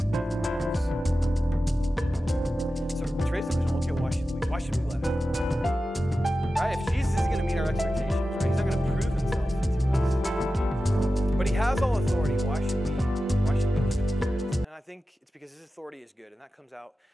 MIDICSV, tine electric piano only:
0, 0, Header, 1, 2, 480
1, 0, Start_track
1, 0, Tempo, 612245
1, 588, Time_signature, 4, 2, 24, 8
1, 11482, End_track
2, 0, Start_track
2, 0, Title_t, "Tine electric piano"
2, 0, Program_c, 0, 4
2, 0, Control_c, 0, 64, 127
2, 0, Note_on_c, 0, 53, 82
2, 0, Note_on_c, 0, 62, 76
2, 0, Note_on_c, 0, 64, 76
2, 0, Note_on_c, 0, 76, 90
2, 79, Note_off_c, 0, 62, 0
2, 85, Note_off_c, 0, 64, 0
2, 87, Note_off_c, 0, 76, 0
2, 102, Note_off_c, 0, 53, 0
2, 102, Note_on_c, 0, 53, 92
2, 103, Note_on_c, 0, 62, 88
2, 110, Note_on_c, 0, 64, 85
2, 112, Note_on_c, 0, 72, 102
2, 318, Note_off_c, 0, 53, 0
2, 319, Note_off_c, 0, 62, 0
2, 322, Note_off_c, 0, 64, 0
2, 323, Note_off_c, 0, 72, 0
2, 342, Note_on_c, 0, 53, 95
2, 344, Note_on_c, 0, 62, 84
2, 348, Note_on_c, 0, 64, 89
2, 352, Note_on_c, 0, 72, 100
2, 558, Note_off_c, 0, 53, 0
2, 559, Note_off_c, 0, 62, 0
2, 561, Note_off_c, 0, 64, 0
2, 563, Note_off_c, 0, 72, 0
2, 577, Note_on_c, 0, 52, 95
2, 588, Note_on_c, 0, 60, 86
2, 593, Note_on_c, 0, 62, 82
2, 598, Control_c, 0, 64, 0
2, 602, Note_on_c, 0, 71, 91
2, 757, Control_c, 0, 64, 127
2, 1756, Note_off_c, 0, 52, 0
2, 1761, Note_off_c, 0, 60, 0
2, 1764, Note_off_c, 0, 62, 0
2, 1768, Note_off_c, 0, 71, 0
2, 1774, Note_on_c, 0, 52, 82
2, 1781, Note_on_c, 0, 60, 72
2, 1791, Note_on_c, 0, 62, 72
2, 1800, Note_on_c, 0, 72, 82
2, 2474, Note_off_c, 0, 52, 0
2, 2478, Note_off_c, 0, 60, 0
2, 2483, Note_off_c, 0, 62, 0
2, 2487, Note_off_c, 0, 72, 0
2, 2493, Note_on_c, 0, 52, 84
2, 2501, Note_on_c, 0, 60, 73
2, 2511, Note_on_c, 0, 62, 73
2, 2519, Note_on_c, 0, 74, 89
2, 3914, Note_off_c, 0, 52, 0
2, 3918, Note_off_c, 0, 60, 0
2, 3923, Note_off_c, 0, 62, 0
2, 3927, Note_off_c, 0, 74, 0
2, 3940, Note_on_c, 0, 52, 88
2, 3944, Note_on_c, 0, 60, 87
2, 3949, Note_on_c, 0, 62, 80
2, 3952, Note_on_c, 0, 71, 102
2, 4157, Note_off_c, 0, 52, 0
2, 4159, Note_off_c, 0, 60, 0
2, 4162, Note_off_c, 0, 62, 0
2, 4163, Note_off_c, 0, 71, 0
2, 4180, Note_on_c, 0, 52, 92
2, 4185, Note_on_c, 0, 60, 80
2, 4189, Note_on_c, 0, 62, 88
2, 4193, Note_on_c, 0, 71, 100
2, 4397, Note_off_c, 0, 52, 0
2, 4400, Note_off_c, 0, 60, 0
2, 4402, Note_off_c, 0, 62, 0
2, 4404, Note_off_c, 0, 71, 0
2, 4417, Note_on_c, 0, 55, 89
2, 4427, Note_on_c, 0, 67, 81
2, 4434, Note_on_c, 0, 65, 79
2, 4437, Control_c, 0, 64, 0
2, 4442, Note_on_c, 0, 69, 94
2, 4554, Control_c, 0, 64, 127
2, 5596, Note_off_c, 0, 55, 0
2, 5601, Note_off_c, 0, 67, 0
2, 5604, Note_off_c, 0, 65, 0
2, 5608, Note_off_c, 0, 69, 0
2, 5615, Note_on_c, 0, 55, 81
2, 5623, Note_on_c, 0, 64, 72
2, 5631, Note_on_c, 0, 65, 69
2, 5639, Note_on_c, 0, 72, 83
2, 6315, Note_off_c, 0, 55, 0
2, 6319, Note_off_c, 0, 64, 0
2, 6323, Note_off_c, 0, 65, 0
2, 6327, Note_off_c, 0, 72, 0
2, 6336, Note_on_c, 0, 55, 87
2, 6347, Note_on_c, 0, 64, 78
2, 6355, Note_on_c, 0, 65, 78
2, 6362, Note_on_c, 0, 74, 92
2, 7755, Note_off_c, 0, 55, 0
2, 7761, Note_off_c, 0, 64, 0
2, 7765, Note_off_c, 0, 65, 0
2, 7768, Note_off_c, 0, 74, 0
2, 7784, Note_on_c, 0, 55, 93
2, 7788, Note_on_c, 0, 64, 87
2, 7792, Note_on_c, 0, 65, 86
2, 7795, Note_on_c, 0, 69, 106
2, 7999, Note_off_c, 0, 55, 0
2, 8001, Note_off_c, 0, 64, 0
2, 8003, Note_off_c, 0, 65, 0
2, 8005, Note_off_c, 0, 69, 0
2, 8025, Note_on_c, 0, 55, 97
2, 8029, Note_on_c, 0, 64, 88
2, 8035, Note_on_c, 0, 65, 87
2, 8037, Note_on_c, 0, 69, 109
2, 8240, Note_off_c, 0, 55, 0
2, 8242, Note_off_c, 0, 64, 0
2, 8245, Note_off_c, 0, 65, 0
2, 8246, Note_off_c, 0, 69, 0
2, 8258, Note_on_c, 0, 55, 88
2, 8269, Note_on_c, 0, 59, 84
2, 8276, Note_on_c, 0, 65, 85
2, 8279, Control_c, 0, 64, 0
2, 8285, Note_on_c, 0, 69, 95
2, 8401, Control_c, 0, 64, 127
2, 9436, Note_off_c, 0, 55, 0
2, 9441, Note_off_c, 0, 59, 0
2, 9445, Note_off_c, 0, 65, 0
2, 9449, Note_off_c, 0, 69, 0
2, 9458, Note_on_c, 0, 55, 77
2, 9466, Note_on_c, 0, 59, 74
2, 9473, Note_on_c, 0, 65, 77
2, 9485, Note_on_c, 0, 71, 91
2, 10156, Note_off_c, 0, 55, 0
2, 10160, Note_off_c, 0, 59, 0
2, 10164, Note_off_c, 0, 65, 0
2, 10170, Note_off_c, 0, 71, 0
2, 10173, Note_on_c, 0, 55, 83
2, 10182, Note_on_c, 0, 59, 79
2, 10191, Note_on_c, 0, 65, 77
2, 10201, Note_on_c, 0, 74, 88
2, 11482, Note_off_c, 0, 55, 0
2, 11482, Note_off_c, 0, 59, 0
2, 11482, Note_off_c, 0, 65, 0
2, 11482, Note_off_c, 0, 74, 0
2, 11482, End_track
0, 0, End_of_file